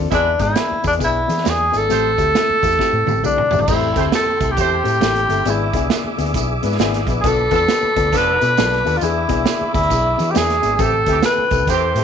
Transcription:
0.10 E2 E3 G#3 B3 D4 E4 G#4 B4, kick, closed hi-hat, tambourine
0.38 G#2 B3 D4 E4 G#4, kick, closed hi-hat, tambourine
0.55 B3 D4 E4 G#4, snare, closed hi-hat, tambourine
0.71 muted fingered electric bass stroke
0.82 E2 B3 D4 E4 G#4, kick, closed hi-hat, tambourine
0.87 D4
0.93 closed hi-hat
0.98 B1 B3 D4 E4 G#4, kick, closed hi-hat, tambourine
1.05 E4
1.26 E3 B3 D4 E4 G#4, closed hi-hat, tambourine
1.37 snare
1.43 E2 B3 D4 E4 G#4, snare, closed hi-hat, tambourine
1.50 G#4
1.71 G#1 B3 D4 E4 G#4, closed hi-hat, tambourine
1.77 A4
1.89 A1 A2 A3 C4 E4 G4 C5, closed hi-hat, tambourine
2.18 D2 A3 C4 E4 G4, kick, closed hi-hat, tambourine
2.35 A3 C4 E4 A4, snare, closed hi-hat, tambourine
2.49 muted fingered electric bass stroke
2.63 E2 A3 C4 E4 G4, kick, closed hi-hat, tambourine
2.72 closed hi-hat
2.79 A3 C4 E4 G4, kick, snare, tambourine
2.93 A2
3.06 A2 A3 C4 E4 G4, high tom, tambourine
3.14 A1
3.23 B1 A3 C4 D4 E4 G4, mid tom, tambourine
3.38 mid tom
3.51 A1 A3 C4 E4 G4, floor tom, tambourine
3.59 A1 E4, floor tom
3.68 A1 A2 A3 C4 E4 G4 A4 C5 G5 C6, kick, crash, tambourine
3.96 D2 A3 C4 E4 G4 C5, kick, closed hi-hat, tambourine
4.12 A3 C4 E4 G4 A4, snare, closed hi-hat, tambourine
4.26 muted fingered electric bass stroke
4.40 C2 A3 C4 E4 G4, kick, closed hi-hat, tambourine
4.51 G4
4.57 E2 A3 C4 E4 G4 C5, kick, closed hi-hat, tambourine
4.83 A2 A3 C4 E4 G4, closed hi-hat
4.88 tambourine
5.00 A1 A3 C4 E4 G4, snare, closed hi-hat, tambourine
5.16 closed hi-hat
5.28 G1 A3 C4 E4 G4, closed hi-hat, tambourine
5.45 G#1 G#2 B3 D4 E4 G#4 E5 D6, closed hi-hat, tambourine
5.50 E4
5.73 C2 B3 D4 E4 G#4, kick, closed hi-hat, tambourine
5.90 B3 D4 E4 G#4, snare, closed hi-hat, tambourine
6.04 muted fingered electric bass stroke
6.17 D2 B3 D4 E4 G#4, closed hi-hat, tambourine
6.26 closed hi-hat
6.34 B1 B3 D4 E4 G#4, kick, closed hi-hat, tambourine
6.62 G#2 B3 D4 E4 B4, closed hi-hat, tambourine
6.71 snare
6.79 G#1 B3 D4 E4 G#4, snare, closed hi-hat, tambourine
6.94 snare, closed hi-hat
7.07 A#1 B3 D4 E4 B4, kick, closed hi-hat, tambourine
7.21 B1 B2 F3 B3 D4 F4 G#4 A4 B4 A5, kick, closed hi-hat
7.26 A4, tambourine
7.51 E2 F3 B3 D4 F4 A4, kick, closed hi-hat, tambourine
7.68 B3 D4 F4 G4, snare, closed hi-hat, tambourine
7.83 muted fingered electric bass stroke
7.95 D2 B3 D4 F4 A4, kick, closed hi-hat, tambourine
8.13 F1 F3 B3 D4 F4 A4, kick, closed hi-hat, tambourine
8.17 B4
8.41 B2 B3 D4 F4 A4, closed hi-hat, tambourine
8.57 B1 B3 D4 F4 A4, snare, closed hi-hat, tambourine
8.72 snare
8.84 D#2 B3 D4 F4 A4, open hi-hat, tambourine
8.97 E3 B3 D4 F4, tambourine
9.01 E2 E4 G#4 E5, closed hi-hat
9.28 C2 B3 D4 E4 G#4, kick, closed hi-hat, tambourine
9.45 D4 E4 G#4, snare, closed hi-hat, tambourine
9.61 muted fingered electric bass stroke
9.73 D2 B3 D4 E4 G#4, kick, closed hi-hat, tambourine
9.83 closed hi-hat
9.89 B1 B3 D4 E4 G#4, kick, closed hi-hat, tambourine
10.17 E3 B3 D4 E4 G#4, closed hi-hat, tambourine
10.31 B3 D4 E4 G4 G#4, closed hi-hat
10.36 E2 G#4, snare, tambourine
10.50 snare, closed hi-hat
10.61 G#1 B3 D4 E4 G#4, closed hi-hat, tambourine
10.75 A1 C4 G4 G#4, kick, closed hi-hat
10.79 A2 E3 C4 E4 G4 A4 G5, tambourine
11.06 D2 E3 C4 E4 G4 A4, kick, closed hi-hat, tambourine
11.22 C4 E4 G4 A4 B4, snare, closed hi-hat, tambourine
11.38 muted fingered electric bass stroke
11.51 C2 C4 E4 G4 A4, kick, closed hi-hat, tambourine
11.67 E2 E3 C4 E4 G4 A4 C5, kick, closed hi-hat, tambourine
11.95 A2 C4 E4 G4 A4, closed hi-hat, tambourine

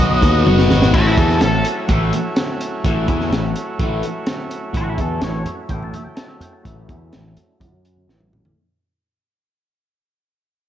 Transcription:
Already playing: B2 F#3 B3 D#4 F#4 D#5
0.00 B1 F#4
0.10 high conga
0.22 D#2 D#4, kick, closed hi-hat
0.46 F#1 B3, high tom, high conga
0.57 snare, high conga
0.70 G#1 F#4, snare, low conga
0.81 snare, low conga
0.93 A1 A2 E3 F#3 A3 C#4 E4 F#4, kick, crash
1.07 E4
1.16 E2 E3 B3 E4 A4, kick, closed hi-hat
1.30 snare
1.39 A1 A2 E3 A4, snare, closed hi-hat
1.65 closed hi-hat
1.88 A1 A2 E3 A3, kick, closed hi-hat
2.13 closed hi-hat
2.36 snare, closed hi-hat
2.61 closed hi-hat
2.84 A1 A2 E3 A3, kick, closed hi-hat
3.07 E2 E3 B3 E4, kick, closed hi-hat
3.21 snare
3.31 A1 A2 E3, snare, closed hi-hat
3.56 closed hi-hat
3.79 A1 A2 E3 A3, kick, closed hi-hat
4.03 closed hi-hat
4.27 snare, closed hi-hat
4.51 closed hi-hat
4.73 A1 A2 E3 A3 F#4, kick, closed hi-hat
4.89 E4
4.96 E2 E3 B3 E4, kick, closed hi-hat
5.01 A4
5.21 A1 A2 E3 C#5, snare, closed hi-hat, low conga
5.46 closed hi-hat, low conga
5.69 A1 A2 E3 A3 G5, kick, closed hi-hat, high conga
5.83 A5, high conga
5.94 E5, closed hi-hat, low conga
6.04 G5, high conga
6.16 A5, snare, closed hi-hat
6.28 E5
6.41 G5, closed hi-hat, low conga
6.53 A5
6.63 A1 A2 E3 A3 E5, kick, closed hi-hat
6.88 E2 E3 B3 E4 E5, kick, closed hi-hat
7.13 A1 A2 E3, snare, closed hi-hat, low conga
7.37 closed hi-hat, low conga
7.60 F#2 C#3 F#3 C#4 F#4, kick, closed hi-hat, high conga
7.73 high conga
7.85 closed hi-hat
7.97 high conga
8.08 A1 A2 E3 A3 C#4 E4, snare
8.21 high tom, high conga
8.33 mid tom, low conga
8.45 floor tom

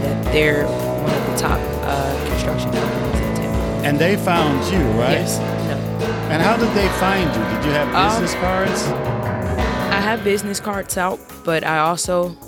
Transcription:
Already playing: A1 A2
0.06 tambourine
0.25 B1 B2 D3 B3 D4 B4, kick, open hi-hat, tambourine
0.67 open hi-hat, tambourine
1.06 snare, open hi-hat, tambourine
1.48 D2 D3, kick, open hi-hat
1.72 tambourine
1.89 open hi-hat, tambourine
2.12 snare, tambourine
2.31 B1 B2, kick, open hi-hat, tambourine
2.72 snare, open hi-hat, tambourine
3.13 A1 A2, kick, open hi-hat, tambourine
3.35 tambourine
3.54 kick, open hi-hat, tambourine
3.58 C#5
3.76 tambourine
3.95 open hi-hat, tambourine
4.17 tambourine
4.35 F2 F3, snare, open hi-hat, tambourine
4.57 tambourine
4.75 A1 A2, kick, open hi-hat, tambourine
4.97 tambourine
5.18 open hi-hat, tambourine
5.38 snare, tambourine
5.58 open hi-hat, tambourine
5.80 tambourine
5.99 snare, tambourine
6.19 tambourine
6.40 B1 B2, snare, tambourine
6.59 snare, tambourine
6.80 B1 B2 F#3 B3 D4 B4, kick, crash, tambourine
6.85 F#4
7.22 kick, crash
7.43 crash
7.62 kick, crash
7.83 crash
8.03 kick, crash
8.23 crash
8.44 kick, crash
8.65 snare
8.85 high tom
9.06 mid tom
9.25 mid tom
9.46 floor tom
9.58 B1 B2 F#3 B3 D4 B4, kick, snare, crash
9.62 F#4

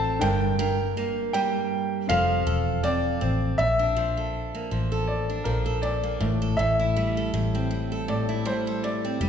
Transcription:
Already playing: A1 F3 C4 A4 F5 A5
0.19 G1 G2 D4 A#4 G5
0.24 G5
0.59 G2 A#4
0.97 A#3
1.33 G3 G5
2.08 F1 F3 C4 A4 F5
2.47 E1 A4
2.83 C4 D5
3.21 A1 C4
3.58 A#1 A#2 E5
3.79 D4
3.97 F3
4.17 A4
4.55 A#3
4.71 A1 F3
4.92 A4
5.07 D5
5.30 D4
5.44 A#1 F3 A#4
5.66 A4
5.82 A#2 D5
6.04 A#3
6.20 A1 A2
6.42 A4
6.57 A1 A2 E5
6.79 E4
6.96 G3
7.17 A4
7.34 A1 A2
7.55 C4
7.71 G3
7.92 A4
8.08 A2 D5
8.29 E4
8.45 G3 C5
8.67 A4
8.83 A2 D5
9.05 C4
9.20 F1 G3

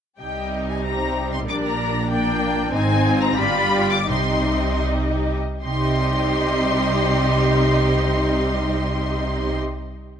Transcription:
0.20 C2 C3 G3 D#4 G4 D#5 G5
0.69 G#5
0.85 G4 C5 A#5
1.33 C6
1.47 A#1 A#2 D4 A#4 D5 D6
1.65 A#5
2.09 A#3 D4 A#4 D5 G5
2.72 G#1 G#2 C4 D#4 C5 G#5
3.04 F4
3.23 A#5
3.37 G1 G2 G3 F4 G4 D5 B5
3.92 D6
4.08 C2 C3 G3 D#4 G4 D#5 C6
5.63 C2 C3 G3 D#4 G4 D#5 C6

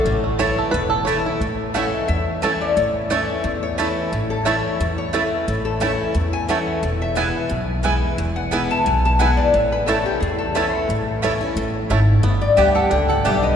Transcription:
Already playing: A3 A4
0.05 A1 A2 C#4
0.24 A3
0.39 E3 A3 C#4 E4 C#5 A5
0.58 A4
0.71 E1 E2 B4
0.90 A4
1.05 E3 A3 C#4 E4 C#5 A5
1.26 E4
1.40 A1 A2
1.74 E3 A3 C#4 E4 C#5 F#5 A5
1.93 D#5
2.08 E2 E5
2.42 E3 A3 C#4 E4 C#5 A5
2.61 D5
2.77 A1 A2 C#5
3.10 E3 A3 C#4 E4 C#5 A5
3.44 E2
3.63 C#5
3.78 E3 A3 C#4 E4 B4 C#5 A5
4.12 A1 A2
4.30 A4
4.45 E3 A3 C#4 E4 C#5 A5
4.80 E2
4.98 C#5
5.13 E3 A3 C#4 E4 B4 C#5 A5
5.48 A1 A2
5.65 A4
5.80 E3 A3 C#4 E4 C#5 A5
6.14 E2
6.33 G#5
6.48 E3 A3 C#4 E4 C#5 F#5 A5
6.83 E1 E2
7.02 E5
7.15 E3 G#3 B3 E4 B4 G#5
7.49 B1 B2
7.83 E3 G#3 B3 E4 B4 G#5
8.18 E1 E2
8.36 F#5
8.51 E3 G#3 B3 E4 B4 G#5
8.71 A5
8.86 B1 B2 G#5
9.05 A5
9.19 E3 G#3 B3 E4 B4 F#5 G#5
9.37 D5
9.54 A1 A2 C#5
9.72 B4
9.86 E3 A3 C#4 E4 A4 C#5 A5
10.06 G4
10.20 E2 G#4
10.38 A4
10.55 E3 A3 C#4 E4 B4 C#5 A5
10.74 C#5
10.89 A1 A2
11.22 E3 A3 C#4 E4 C#5 A5
11.41 C#4 E4
11.56 A1 A2
11.90 G#1 G#2 A3 C#4 E4 C#5 A5
12.23 G1 G2 B3
12.41 D5
12.56 D2 G3 B3 D4 G4 D5 E5 G5
12.75 A4 F#5
12.90 C#2 D3 D4 G5
13.09 A4 F#5
13.25 B1 G3 B3 D4 G4 D5 E5 G5
13.42 B3 D#5

